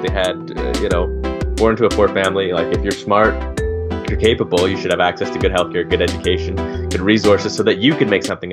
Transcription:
0.00 3.54 E3 medium
0.00 0.87 B3 medium
0.00 0.88 A4 medium
0.07 0.21 A3 medium
0.07 0.21 B3 medium
0.07 0.21 E4 medium
0.07 kick loud
0.24 0.71 E4 medium
0.24 closed hi-hat medium
0.40 muted nylon-string guitar stroke soft
0.57 0.85 B1 medium
0.57 0.74 A3 medium
0.57 0.64 B3 medium
0.57 0.74 E4 medium
0.57 0.64 F#4 medium
0.57 0.74 F#4 medium
0.57 0.75 B4 medium
0.74 0.87 A3 medium
0.74 0.88 B3 medium
0.74 0.88 E4 medium
0.74 snare loud
0.91 1.32 C2 loud
0.91 3.55 C4 medium
0.91 1.04 G4 loud
0.91 8.30 G4 medium
0.91 kick loud
0.91 closed hi-hat medium
1.24 1.37 G3 medium
1.24 1.41 C4 medium
1.24 1.38 C4 medium
1.24 1.41 E4 medium
1.24 1.38 E4 medium
1.24 1.41 G4 loud
1.24 1.41 C5 loud
1.41 1.68 C2 loud
1.41 1.54 F#4 medium
1.41 kick loud
1.58 snare medium
1.58 closed hi-hat medium
1.74 muted nylon-string guitar stroke soft
1.90 2.04 D2 loud
1.90 2.07 C4 medium
1.90 1.97 C4 medium
1.90 2.04 E4 medium
1.90 2.08 E4 medium
1.90 1.98 E4 medium
1.90 2.08 G4 loud
1.90 2.08 C5 medium
1.90 snare loud
2.07 2.21 G3 medium
2.07 2.21 C4 medium
2.07 2.21 E4 medium
2.24 2.37 G4 medium
2.24 closed hi-hat medium
2.57 2.64 C4 medium
2.57 2.74 C4 medium
2.57 2.74 E4 medium
2.57 2.64 E4 medium
2.57 2.70 G4 medium
2.57 2.75 G4 medium
2.57 2.75 C5 medium
2.73 2.87 G3 medium
2.73 2.87 C4 medium
2.73 2.88 E4 medium
2.73 kick loud
2.91 snare loud
2.91 closed hi-hat medium
3.24 3.51 C2 loud
3.24 3.41 C4 medium
3.24 3.31 C4 medium
3.24 3.41 E4 loud
3.24 3.31 E4 loud
3.24 3.40 G4 loud
3.24 3.39 C5 medium
3.40 3.54 G3 medium
3.40 3.54 C4 medium
3.40 3.54 E4 medium
3.40 muted nylon-string guitar stroke soft
3.57 3.98 E2 loud
3.57 8.30 E3 medium
3.57 8.30 B3 medium
3.57 3.70 A4 loud
3.57 kick loud
3.57 closed hi-hat medium
3.90 4.04 G3 medium
3.90 4.07 B3 medium
3.90 4.04 B3 medium
3.90 4.08 E4 medium
3.90 4.04 E4 medium
3.90 4.08 G4 medium
3.90 4.08 B4 loud
4.08 4.35 E2 loud
4.08 4.20 G4 medium
4.08 kick medium
4.24 closed hi-hat medium
4.41 muted nylon-string guitar stroke medium
4.57 4.71 F#2 loud
4.57 4.64 B3 medium
4.57 4.74 B3 medium
4.57 4.74 E4 medium
4.57 4.64 E4 medium
4.57 4.70 F#4 medium
4.57 4.75 G4 medium
4.57 4.75 B4 medium
4.57 snare loud
4.74 4.87 G3 medium
4.74 4.88 B3 medium
4.74 4.88 E4 medium
4.91 closed hi-hat medium
5.24 5.41 B3 medium
5.24 5.31 B3 medium
5.24 5.41 E4 medium
5.24 5.31 E4 medium
5.24 5.37 F#4 medium
5.24 5.41 G4 loud
5.24 5.41 B4 loud
5.41 5.54 G3 medium
5.41 5.54 B3 medium
5.41 5.55 E4 medium
5.41 kick medium
5.58 6.05 E4 medium
5.58 closed hi-hat medium
5.74 muted nylon-string guitar stroke soft
5.90 6.18 E2 medium
5.90 6.07 B3 medium
5.90 5.97 B3 medium
5.90 6.08 E4 medium
5.90 5.98 E4 medium
5.90 6.08 G4 medium
5.90 6.08 B4 medium
6.07 6.21 G3 medium
6.07 6.21 B3 medium
6.07 6.21 E4 medium
6.07 snare loud
6.24 6.65 E2 loud
6.24 6.37 G4 loud
6.24 closed hi-hat medium
6.57 6.71 G3 medium
6.57 6.74 B3 medium
6.57 6.71 B3 medium
6.57 6.74 E4 medium
6.57 6.71 E4 medium
6.57 6.74 G4 medium
6.57 6.75 B4 loud
6.74 7.01 E2 loud
6.74 6.87 F#4 medium
6.91 snare medium
6.91 closed hi-hat medium
7.07 muted nylon-string guitar stroke soft
7.24 7.38 F#2 loud
7.24 7.41 B3 medium
7.24 7.31 B3 medium
7.24 7.37 E4 medium
7.24 7.41 E4 loud
7.24 7.31 G4 medium
7.24 7.41 G4 medium
7.24 7.41 B4 loud
7.24 snare loud
7.40 7.54 G3 medium
7.40 7.54 B3 medium
7.40 7.54 E4 medium
7.58 7.70 G4 medium
7.58 closed hi-hat medium
7.90 7.97 B3 medium
7.90 8.07 B3 medium
7.90 7.98 D4 medium
7.90 8.08 E4 medium
7.90 8.04 G4 medium
7.90 8.08 G4 medium
7.90 8.08 B4 medium
8.07 8.21 G3 medium
8.07 8.21 B3 medium
8.07 8.21 E4 medium
8.24 snare loud
8.24 closed hi-hat medium

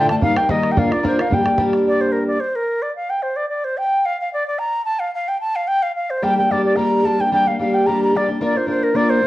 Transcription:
0.00 0.10 D3 medium
0.00 0.10 A3 medium
0.09 0.21 D3 soft
0.09 0.22 A3 soft
0.09 0.23 D4 soft
0.09 0.22 F4 soft
0.09 0.15 A5 medium
0.09 bodhran medium
0.21 0.37 G3 medium
0.21 0.36 A#3 medium
0.21 0.37 D#4 medium
0.21 0.35 A#4 medium
0.21 0.39 F5 loud
0.21 bodhran medium
0.36 0.49 G3 soft
0.36 0.49 D#4 soft
0.36 0.49 A#4 medium
0.36 0.52 G5 medium
0.36 bodhran medium
0.49 0.77 D#3 medium
0.49 0.76 G3 medium
0.49 0.76 A#3 medium
0.49 0.77 D#4 medium
0.49 0.78 A#4 medium
0.49 0.73 D#5 medium
0.49 bodhran medium
0.64 bodhran medium
0.72 0.80 G5 medium
0.77 0.91 A#3 medium
0.77 0.91 D4 medium
0.77 0.91 F4 medium
0.77 0.89 A#4 medium
0.77 0.94 F5 medium
0.77 bodhran medium
0.90 1.03 D4 soft
0.90 1.04 F4 soft
0.90 1.04 A#4 soft
0.90 1.05 D5 medium
0.90 bodhran medium
1.03 1.18 A#3 medium
1.03 1.19 D4 medium
1.03 1.19 F4 medium
1.03 1.17 A#4 medium
1.03 1.22 C5 medium
1.03 bodhran medium
1.18 1.31 D4 soft
1.18 1.32 F4 soft
1.18 1.31 A#4 soft
1.18 1.36 F5 medium
1.18 bodhran medium
1.30 1.45 G3 medium
1.30 1.46 A#3 medium
1.30 1.45 D4 medium
1.30 1.43 G4 medium
1.30 bodhran medium
1.34 1.63 G5 medium
1.44 1.58 A#3 soft
1.44 1.58 D4 medium
1.44 1.58 G4 medium
1.44 bodhran medium
1.58 2.37 G3 medium
1.58 2.37 A#3 medium
1.58 2.37 D4 medium
1.58 2.37 G4 medium
1.58 bodhran medium
1.73 bodhran soft
1.87 2.03 D5 medium
2.01 2.14 C5 medium
2.12 2.27 A#4 medium
2.27 2.42 D5 medium
2.40 2.57 C5 medium
2.55 2.84 A#4 medium
2.82 2.95 D5 medium
2.96 3.11 F5 medium
3.10 3.24 G5 medium
3.23 3.38 C5 medium
3.36 3.49 D5 medium
3.49 3.66 D5 medium
3.65 3.79 C5 medium
3.78 4.07 G5 medium
4.05 4.20 F5 medium
4.21 4.32 F5 medium
4.34 4.46 D5 medium
4.47 4.60 D5 medium
4.59 4.84 A#5 medium
4.85 5.01 A5 medium
4.99 5.13 F5 medium
5.14 5.30 F5 medium
5.28 5.40 G5 medium
5.41 5.57 A5 medium
5.56 5.69 F5 medium
5.68 5.84 G5 medium
5.83 5.95 F5 medium
5.96 6.12 F5 medium
6.10 6.25 C5 medium
6.22 6.37 G3 medium
6.22 6.37 A#3 medium
6.22 6.37 D4 medium
6.22 6.36 G4 medium
6.22 6.37 G5 medium
6.37 6.50 A#3 soft
6.37 6.51 D4 soft
6.37 6.50 G4 soft
6.37 6.53 G5 medium
6.50 6.75 G3 medium
6.50 6.77 A#3 medium
6.50 6.77 D4 medium
6.50 6.78 G4 medium
6.50 6.64 D5 medium
6.65 6.78 D5 medium
6.76 7.03 G3 medium
6.76 7.04 A#3 medium
6.76 7.06 D4 medium
6.76 7.05 G4 medium
6.76 7.07 A#5 medium
7.04 7.19 G3 medium
7.04 7.19 A#3 medium
7.04 7.19 D4 soft
7.04 7.18 G4 medium
7.04 7.22 A5 medium
7.19 7.31 A#3 soft
7.19 7.32 D4 soft
7.19 7.32 G4 soft
7.19 7.33 G5 medium
7.32 7.46 G3 medium
7.32 7.47 A#3 medium
7.32 7.47 D4 medium
7.32 7.45 G4 medium
7.32 7.49 G5 loud
7.46 7.59 A#3 soft
7.46 7.60 D4 soft
7.46 7.59 G4 soft
7.46 7.59 F5 medium
7.59 7.86 G3 medium
7.59 7.88 A#3 medium
7.59 7.88 D4 medium
7.59 7.88 G4 medium
7.59 7.76 F5 medium
7.74 7.88 G5 medium
7.87 8.13 G3 medium
7.87 8.15 A#3 medium
7.87 8.16 D4 medium
7.87 8.15 G4 medium
7.87 8.01 A#5 medium
8.03 8.18 A#5 medium
8.14 8.28 G3 medium
8.14 8.29 A#3 medium
8.14 8.29 D4 medium
8.14 8.27 G4 medium
8.14 8.30 D5 medium
8.28 8.39 A#3 soft
8.28 8.40 D4 soft
8.28 8.41 G4 soft
8.41 8.55 A#3 medium
8.41 8.55 D4 medium
8.41 8.56 F4 medium
8.41 8.54 A#4 medium
8.41 8.59 D5 medium
8.55 8.67 D4 soft
8.55 8.67 F4 soft
8.55 8.68 A#4 soft
8.55 8.69 C5 medium
8.67 8.94 A#3 medium
8.67 8.94 D4 soft
8.67 8.94 F4 medium
8.67 8.96 A#4 medium
8.67 8.85 C5 medium
8.83 8.97 A#4 medium
8.94 9.21 A#3 medium
8.94 9.22 D4 medium
8.94 9.23 F4 medium
8.94 9.24 A#4 medium
8.94 9.11 D5 medium
9.10 9.27 C5 medium
9.22 9.27 A#3 medium
9.22 9.27 D4 medium

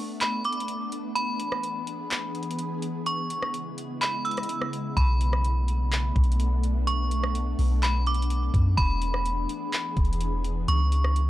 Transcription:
0.00 1.12 A3 medium
0.00 4.93 B3 medium
0.00 3.02 D4 medium
0.21 0.44 B5 medium
0.21 clap loud
0.21 closed hi-hat medium
0.44 0.67 D6 medium
0.44 closed hi-hat soft
0.52 closed hi-hat medium
0.60 closed hi-hat medium
0.68 closed hi-hat medium
0.92 closed hi-hat medium
1.15 3.04 E3 medium
1.15 3.04 G#4 medium
1.15 3.02 B5 loud
1.15 closed hi-hat medium
1.40 closed hi-hat medium
1.52 cross-stick loud
1.63 closed hi-hat medium
1.87 closed hi-hat medium
2.11 clap loud
2.11 closed hi-hat medium
2.35 closed hi-hat soft
2.43 closed hi-hat medium
2.51 closed hi-hat medium
2.59 closed hi-hat medium
2.82 closed hi-hat medium
3.06 4.95 C#3 medium
3.06 4.95 G#3 medium
3.06 4.95 E4 medium
3.06 3.51 C#6 medium
3.06 closed hi-hat medium
3.30 closed hi-hat medium
3.42 cross-stick loud
3.54 closed hi-hat medium
3.78 closed hi-hat medium
4.01 4.24 B5 medium
4.01 clap loud
4.01 closed hi-hat medium
4.25 4.93 E6 medium
4.25 closed hi-hat soft
4.31 closed hi-hat soft
4.37 cross-stick medium
4.37 closed hi-hat medium
4.43 closed hi-hat medium
4.49 closed hi-hat medium
4.61 cross-stick loud
4.73 closed hi-hat medium
4.97 6.12 B1 loud
4.97 8.74 A3 medium
4.97 11.29 B3 medium
4.97 10.64 D4 medium
4.97 6.83 B5 loud
4.97 kick loud
4.97 closed hi-hat medium
5.21 closed hi-hat medium
5.33 cross-stick loud
5.45 closed hi-hat medium
5.68 closed hi-hat medium
5.92 clap loud
5.92 closed hi-hat medium
6.16 7.55 B1 loud
6.16 kick loud
6.16 closed hi-hat soft
6.24 closed hi-hat soft
6.32 closed hi-hat medium
6.40 closed hi-hat medium
6.64 closed hi-hat medium
6.87 7.32 C#6 loud
6.87 closed hi-hat medium
7.11 closed hi-hat medium
7.24 cross-stick loud
7.35 closed hi-hat medium
7.59 8.50 B1 loud
7.59 open hi-hat medium
7.83 8.05 B5 medium
7.83 clap loud
7.83 closed hi-hat medium
8.06 8.29 D6 medium
8.06 closed hi-hat soft
8.14 closed hi-hat soft
8.22 closed hi-hat medium
8.30 closed hi-hat medium
8.54 8.77 F#2 loud
8.54 kick medium
8.54 closed hi-hat medium
8.77 9.46 E1 loud
8.77 10.66 E3 medium
8.77 10.66 G#4 medium
8.77 10.64 B5 loud
8.77 kick loud
8.77 closed hi-hat medium
9.02 closed hi-hat medium
9.14 cross-stick loud
9.26 closed hi-hat medium
9.49 closed hi-hat medium
9.73 clap loud
9.73 closed hi-hat medium
9.97 10.65 E1 loud
9.97 kick loud
9.97 closed hi-hat soft
10.05 closed hi-hat soft
10.13 closed hi-hat medium
10.21 closed hi-hat medium
10.45 closed hi-hat medium
10.68 11.29 C#2 loud
10.68 11.13 C#6 loud
10.68 closed hi-hat medium
10.92 closed hi-hat medium
11.05 cross-stick loud
11.16 closed hi-hat medium

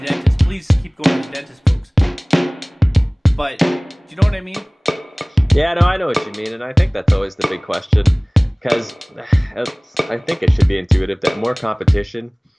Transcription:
0.07 snare soft
0.07 closed hi-hat medium
0.26 kick medium
0.39 kick medium
0.39 closed hi-hat medium
0.70 kick medium
0.70 closed hi-hat medium
1.04 snare loud
1.04 closed hi-hat medium
1.23 closed hi-hat soft
1.35 closed hi-hat medium
1.66 kick medium
1.66 closed hi-hat medium
1.97 kick medium
1.97 snare soft
1.97 closed hi-hat medium
2.18 closed hi-hat soft
2.30 snare loud
2.30 closed hi-hat medium
2.62 closed hi-hat medium
2.82 kick medium
2.95 kick medium
2.95 closed hi-hat medium
3.25 kick loud
3.25 closed hi-hat medium
3.59 snare loud
3.59 closed hi-hat medium
3.91 closed hi-hat medium
4.22 kick loud
4.22 closed hi-hat medium
4.55 cross-stick soft
4.55 closed hi-hat medium
4.86 cross-stick loud
4.86 closed hi-hat medium
5.18 cross-stick soft
5.18 closed hi-hat medium
5.37 kick medium
5.50 kick medium
5.50 closed hi-hat medium
5.81 kick medium
5.81 closed hi-hat medium
6.15 cross-stick loud
6.15 closed hi-hat medium
6.34 closed hi-hat soft
6.46 closed hi-hat medium
6.77 kick loud
6.77 closed hi-hat medium
7.08 kick medium
7.08 cross-stick soft
7.08 closed hi-hat medium
7.42 cross-stick loud
7.42 closed hi-hat medium
7.74 closed hi-hat medium
7.93 kick medium
8.06 kick medium
8.06 closed hi-hat medium
8.36 kick medium
8.36 closed hi-hat medium
8.70 cross-stick loud
8.70 closed hi-hat medium
8.90 closed hi-hat soft
9.01 closed hi-hat medium
9.33 kick loud
9.33 closed hi-hat medium
9.66 cross-stick soft
9.66 closed hi-hat medium
9.97 cross-stick loud
9.97 closed hi-hat medium
10.29 cross-stick soft
10.29 closed hi-hat medium
10.48 kick medium
10.61 kick medium
10.61 closed hi-hat medium
10.91 kick medium
10.91 closed hi-hat medium
11.25 cross-stick loud
11.25 closed hi-hat medium
11.45 closed hi-hat soft
11.56 closed hi-hat medium
11.88 kick medium
11.88 closed hi-hat medium

